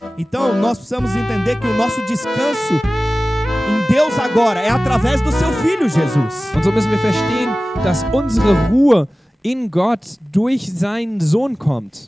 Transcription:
Already playing: cornet E4
0.36 accordion G3 B3 E4
0.98 upright bass A1, cornet G4
1.60 accordion A3 C4 E4, cornet C5
2.16 cornet C5
2.21 accordion A3 C4 E4, cornet B4
2.54 cornet A4
2.83 upright bass A1, cornet A4
3.45 accordion A3 C4 E4, cornet C5
4.07 accordion A3 C4 E4, cornet B4
4.38 cornet A4
4.69 upright bass B1, cornet F#4
5.02 cornet A4
5.30 accordion F#3 B3 D#4, cornet B4
5.48 cornet A4
5.79 cornet G4
5.91 accordion F#3 B3 D#4, cornet G4
6.10 cornet F#4
6.40 cornet G4
6.54 upright bass A1, cornet A4
7.13 accordion A3 C4 E4
7.46 accordion F#4
7.75 upright bass G1, accordion A3 C4 E4
8.07 upright bass A1
8.37 upright bass A1, accordion A3 C4 E4, cornet A4

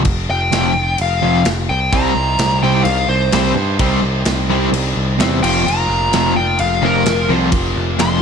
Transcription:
0.05 picked electric bass F1, kick, crash
0.30 picked electric bass F1, lead electric guitar G5
0.52 picked electric bass F1, overdriven electric guitar F2 C3 F3, snare, crash
0.98 picked electric bass F1, lead electric guitar F5, crash
1.22 picked electric bass F1, overdriven electric guitar F2 C3 F3
1.45 picked electric bass F1, snare, crash
1.69 picked electric bass C2, lead electric guitar G5
1.92 picked electric bass C2, overdriven electric guitar C3 G3 C4, distorted electric guitar C3 G3 C4 D#4 G4 C5, lead electric guitar A#5, kick, crash
2.15 picked electric bass C2
2.39 picked electric bass C2, snare, crash
2.63 overdriven electric guitar C3 G3 C4, lead electric guitar G5
2.84 picked electric bass C2, lead electric guitar F5, crash
3.08 picked electric bass C2, lead electric guitar C5
3.32 picked electric bass C2, overdriven electric guitar C3 G3 C4, snare, crash
3.55 picked electric bass G2, distorted electric guitar D#4 G4 C5
3.59 distorted electric guitar C3 G3 C4
3.79 picked electric bass C2, distorted electric guitar C3 G3 C4 D#4 G4, overdriven electric guitar C3 G3 C4, kick, crash
3.83 distorted electric guitar C5
4.03 picked electric bass C2
4.25 picked electric bass C2, snare, crash
4.50 overdriven electric guitar C3 G3 C4
4.72 picked electric bass C2, crash
4.96 picked electric bass C2
5.20 picked electric bass E2, overdriven electric guitar C3 G3 C4, snare, crash
5.42 picked electric bass F1, overdriven electric guitar F2 C3 F3, distorted electric guitar F3 A#3 F4 A#4 C5, lead electric guitar G5, crash
5.66 picked electric bass F1, lead electric guitar A#5, crash
5.88 picked electric bass F1
6.12 picked electric bass F1, overdriven electric guitar F2 C3 F3, snare, crash
6.37 lead electric guitar G5
6.59 picked electric bass F1, lead electric guitar F5, crash
6.82 picked electric bass F1, overdriven electric guitar F2 C3 F3, lead electric guitar A#4
7.04 picked electric bass F1, distorted electric guitar F3 A#3 F4 A#4 C5, snare, crash
7.27 picked electric bass C2, overdriven electric guitar F2 C3 F3, distorted electric guitar F3 A#3 F4 A#4 C5
7.52 picked electric bass F1, kick, crash
7.76 picked electric bass F1
7.99 picked electric bass F1, overdriven electric guitar F2 C3 F3, lead electric guitar C6, snare, crash

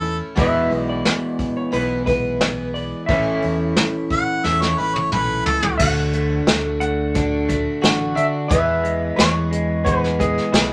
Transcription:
Already playing: fingered electric bass E2, clean electric guitar A2 E3 A3 C#4 E4, harmonica A4
0.01 twelve-string acoustic guitar A3 C#4 E4, open hi-hat
0.36 fingered electric bass E1, twelve-string acoustic guitar E2 B2 E3 G#3 B3 E4, electric slide guitar E5, kick, open hi-hat
0.70 fingered electric bass B1, twelve-string acoustic guitar E3 G#3 B3 E4, open hi-hat
0.89 electric slide guitar D5
1.05 snare, open hi-hat
1.39 kick, open hi-hat
1.57 electric slide guitar C#5
1.72 fingered electric bass B1, twelve-string acoustic guitar E2 B2 E3 G#3 B3 E4, electric slide guitar B4, open hi-hat
2.06 twelve-string acoustic guitar E3 G#3 B3 E4, electric slide guitar B4, kick, open hi-hat
2.41 twelve-string acoustic guitar E3 G#3 B3 E4, snare, open hi-hat
2.74 electric slide guitar D5, open hi-hat
3.06 fingered electric bass A1, twelve-string acoustic guitar A2 E3 A3, electric slide guitar E5, kick, open hi-hat
3.10 twelve-string acoustic guitar C#4 E4
3.42 fingered electric bass E2, twelve-string acoustic guitar A3 C#4 E4, open hi-hat
3.76 snare, open hi-hat
4.10 harmonica F#5, kick, open hi-hat
4.44 fingered electric bass E2, twelve-string acoustic guitar A2 E3 A3 C#4 E4, harmonica E5, snare
4.62 harmonica C#5, snare
4.78 fingered electric bass A1, twelve-string acoustic guitar A3 C#4 E4, harmonica B4
4.94 harmonica C#5, high tom
5.12 fingered electric bass B1, twelve-string acoustic guitar E3 A3 C#4 E4, harmonica B4, mid tom
5.46 fingered electric bass C#2, harmonica A4, floor tom
5.62 floor tom
5.78 fingered electric bass D2, twelve-string acoustic guitar D3 A3 D4 F#4, electric slide guitar F#5, kick, crash
6.13 clean electric guitar A3, closed hi-hat
6.47 fingered electric bass D2, twelve-string acoustic guitar D3 D4 F#4, snare, closed hi-hat
6.80 clean electric guitar A3, electric slide guitar F#5, closed hi-hat
7.14 twelve-string acoustic guitar D3 A3 D4 F#4, kick, closed hi-hat
7.48 twelve-string acoustic guitar A3 D4 F#4, kick, closed hi-hat
7.81 fingered electric bass A1, twelve-string acoustic guitar D3 A3 D4 F#4, snare, closed hi-hat
8.15 fingered electric bass D3, twelve-string acoustic guitar A3 D4 F#4, electric slide guitar E5, closed hi-hat
8.48 twelve-string acoustic guitar E2 B2 E3 G#3 B3 G#4, fingered electric bass E2, electric slide guitar E5, kick, closed hi-hat
8.83 clean electric guitar G#3, closed hi-hat
9.16 fingered electric bass E2, twelve-string acoustic guitar E3 G#3 B3 G#4, electric slide guitar C#5, snare, closed hi-hat
9.51 clean electric guitar G#3, closed hi-hat
9.84 twelve-string acoustic guitar E3 G#3 B3 G#4, electric slide guitar B4, kick, closed hi-hat
10.04 snare
10.19 twelve-string acoustic guitar E3 G#3 B3 G#4, electric slide guitar G#4, kick, closed hi-hat
10.38 snare
10.52 fingered electric bass B1, twelve-string acoustic guitar E3 G#3 B3 G#4, clean electric guitar E4, snare, closed hi-hat

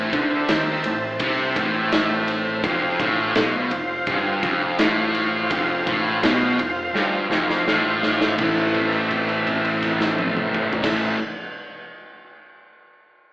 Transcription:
Already playing: picked electric bass A1, distorted electric guitar A2, tonewheel organ C4 A4 C5 E5
0.13 picked electric bass D2, distorted electric guitar D3, kick, ride
0.48 picked electric bass D#2, distorted electric guitar D#3, snare, ride
0.84 picked electric bass A1, distorted electric guitar A2, ride
1.19 picked electric bass C2, distorted electric guitar C3, kick, ride
1.56 picked electric bass A1, distorted electric guitar A2, kick, ride
1.92 snare, ride
2.28 ride
2.63 picked electric bass F1, distorted electric guitar F2, tonewheel organ F4 C5 F5, kick, ride
2.99 picked electric bass A1, distorted electric guitar A2, kick, ride
3.35 picked electric bass B1, distorted electric guitar B2, snare, ride
3.71 picked electric bass F1, distorted electric guitar F2, ride
4.07 picked electric bass G1, distorted electric guitar G2, kick, ride
4.42 picked electric bass F1, distorted electric guitar F2, kick, ride
4.78 picked electric bass A1, distorted electric guitar A2, snare, ride
5.15 ride
5.49 picked electric bass F1, distorted electric guitar F2, tonewheel organ F4 C5 F5, kick, ride
5.86 picked electric bass A1, distorted electric guitar A2, kick, ride
6.22 picked electric bass B1, distorted electric guitar B2, snare, ride
6.59 picked electric bass F1, distorted electric guitar F2, ride
6.93 picked electric bass G1, distorted electric guitar G2, snare
7.30 picked electric bass F1, distorted electric guitar F2, snare
7.50 snare
7.66 picked electric bass A1, distorted electric guitar A2, snare
8.03 snare
8.21 snare
8.38 picked electric bass A1, distorted electric guitar A2 E3 A3, tonewheel organ E4 A4 C5 E5, kick, crash
8.74 kick, crash
8.92 crash
9.11 kick, crash
9.29 crash
9.47 kick, crash
9.64 crash
9.83 kick, crash
10.01 snare
10.18 high tom
10.37 mid tom
10.54 mid tom
10.73 floor tom
10.82 picked electric bass A1, distorted electric guitar A2 E3, tonewheel organ E4 A4 C5 E5, kick, snare, crash
10.86 distorted electric guitar A3

